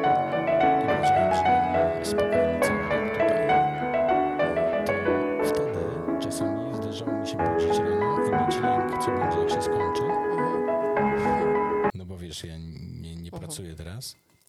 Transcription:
0.04 0.88 F#1 medium
0.04 0.33 F#5 medium
0.32 0.79 E3 soft
0.32 0.47 D5 medium
0.47 0.62 E5 medium
0.60 0.88 C#4 soft
0.60 0.88 A4 soft
0.60 0.89 F#5 medium
0.88 1.73 D2 medium
0.88 1.03 D5 medium
1.03 1.18 F#5 medium
1.16 1.64 F#3 soft
1.16 1.31 E5 medium
1.31 1.46 G#5 medium
1.45 1.73 B3 soft
1.45 1.74 B4 medium
1.45 1.75 F#5 medium
1.74 2.61 E2 medium
1.74 2.19 E5 medium
2.05 2.52 G#3 soft
2.18 2.34 D5 medium
2.32 2.61 B3 soft
2.32 2.61 B4 soft
2.32 2.63 E5 medium
2.62 3.48 C#2 medium
2.62 2.92 C#5 medium
2.91 3.39 A3 soft
2.91 3.21 D5 medium
3.20 3.48 E4 soft
3.20 3.48 A4 soft
3.20 3.50 E5 medium
3.49 4.38 D2 medium
3.49 3.94 F#5 medium
3.81 4.29 B3 soft
3.94 4.09 E5 medium
4.08 4.38 D4 soft
4.08 4.38 F#4 soft
4.08 4.40 F#5 medium
4.39 5.37 E2 soft
4.39 4.56 D5 medium
4.56 4.73 E5 medium
4.73 5.27 G#3 soft
4.73 4.89 D5 medium
4.89 5.06 C#5 medium
5.05 5.38 D4 soft
5.05 5.37 F#4 soft
5.05 5.40 B4 medium
5.39 7.35 A1 soft
5.39 6.40 A4 medium
5.75 6.27 E2 soft
6.08 6.37 C#4 soft
6.08 6.37 E4 soft
6.40 6.69 C#4 soft
6.40 6.69 E4 soft
6.74 7.26 A3 soft
7.07 7.36 C#4 soft
7.07 7.36 E4 soft
7.39 8.30 E2 medium
7.39 7.64 G#5 soft
7.55 7.80 G#4 soft
7.70 7.95 G#3 soft
7.70 7.95 G#5 soft
7.86 8.11 G#4 soft
8.01 8.26 B5 medium
8.17 8.32 B3 soft
8.17 8.32 G#4 soft
8.32 9.19 D#2 medium
8.32 8.56 F#5 soft
8.48 8.71 F#4 soft
8.63 8.86 B3 soft
8.63 8.86 F#5 soft
8.78 9.01 F#4 soft
8.93 9.16 B5 medium
9.07 9.21 B3 soft
9.07 9.21 F#4 soft
9.21 10.92 E2 medium
9.21 9.45 G#5 medium
9.36 9.60 G#4 soft
9.51 9.74 B3 soft
9.51 9.74 G#5 soft
9.65 9.89 G#4 soft
9.80 10.04 B5 soft
9.95 10.18 G#4 soft
10.09 10.33 G#5 medium
10.24 10.47 G#4 soft
10.38 10.62 B3 soft
10.38 10.61 B5 soft
10.53 10.76 G#4 soft
10.68 10.91 E5 medium
10.82 10.96 G#4 soft
10.97 11.82 C#2 medium
10.97 11.20 G#5 medium
11.11 11.34 G#4 medium
11.25 11.48 B3 soft
11.25 11.49 G#5 medium
11.40 11.64 G#4 medium
11.55 11.78 B5 medium
11.70 11.84 G#4 soft
11.84 11.90 C2 medium
11.84 11.90 G#5 medium

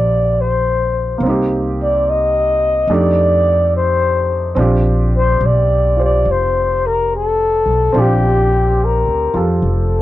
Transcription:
0.00 1.17 A#1 medium
0.00 1.16 A#3 soft
0.00 1.21 C4 soft
0.00 1.23 F4 soft
0.00 1.25 G4 soft
0.00 0.42 D5 medium
0.41 1.23 C5 medium
1.18 2.85 C2 medium
1.18 2.88 A#3 soft
1.23 2.90 C4 soft
1.23 2.89 D#4 soft
1.29 2.89 G4 soft
1.82 2.11 D5 medium
2.10 2.95 D#5 medium
2.87 4.53 F2 medium
2.87 4.58 A3 soft
2.87 4.55 D4 soft
2.87 4.58 D#4 soft
2.87 4.58 G4 soft
2.94 3.76 D5 medium
3.76 4.55 C5 medium
4.55 5.37 A#1 medium
4.55 7.91 C4 soft
4.55 7.93 D4 soft
4.55 5.95 F4 soft
4.60 5.97 G4 soft
5.17 5.47 C5 medium
5.41 6.21 B1 medium
5.46 6.00 D5 medium
5.97 7.94 F4 soft
5.97 7.95 G4 soft
5.97 7.95 C5 soft
6.04 6.33 D5 medium
6.25 7.62 F1 medium
6.31 6.88 C5 medium
6.86 7.12 A#4 medium
7.15 8.01 A4 medium
7.66 7.92 B1 medium
7.92 9.02 A#1 medium
7.92 10.01 C4 medium
7.92 10.01 D4 soft
7.92 9.33 F4 soft
7.98 9.33 G4 medium
7.98 8.86 G4 medium
8.85 9.48 A#4 medium
9.06 9.32 D2 soft
9.34 9.60 F2 medium
9.34 10.01 F4 soft
9.34 10.01 G4 soft
9.34 10.01 A4 soft
9.62 10.01 F1 medium
9.69 10.01 A4 medium

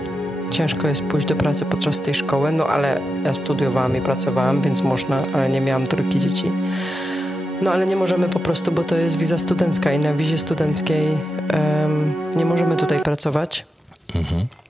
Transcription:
0.00 11.99 F#3 medium
0.00 13.03 F#3 medium
0.00 13.03 C#4 medium
0.00 4.05 G#4 medium
0.00 13.03 A#4 medium
12.00 13.03 F#3 medium
12.00 13.03 F#4 loud
12.17 13.03 C#5 medium
12.34 13.03 B3 medium

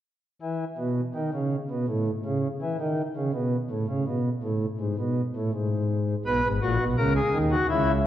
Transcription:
0.42 0.64 E3 medium
0.78 1.00 B2 medium
1.15 1.30 D#3 medium
1.33 1.56 C#3 medium
1.71 1.86 B2 medium
1.88 2.11 A2 medium
2.25 2.48 C#3 medium
2.61 2.77 E3 medium
2.80 3.02 D#3 medium
3.16 3.31 C#3 medium
3.34 3.56 B2 medium
3.70 3.86 A2 medium
3.89 4.04 C#3 medium
4.07 4.29 B2 medium
4.43 4.66 A2 medium
4.79 4.95 G#2 medium
4.98 5.21 B2 medium
5.36 5.51 A2 medium
5.53 6.15 G#2 medium
6.25 6.41 B1 medium
6.25 6.41 B2 medium
6.25 6.48 B4 medium
6.44 6.59 G#1 medium
6.44 6.59 G#2 medium
6.62 6.77 A#1 medium
6.62 6.77 A#2 medium
6.62 6.84 F#4 medium
6.80 6.95 B1 medium
6.80 6.95 B2 medium
6.97 7.20 C#2 medium
6.97 7.20 C#3 medium
6.97 7.13 A#4 medium
7.15 7.38 G#4 medium
7.33 7.56 D#2 medium
7.33 7.55 D#3 medium
7.51 7.67 F#4 medium
7.69 8.06 C#2 medium
7.69 8.06 C#3 medium
7.69 7.92 E4 medium

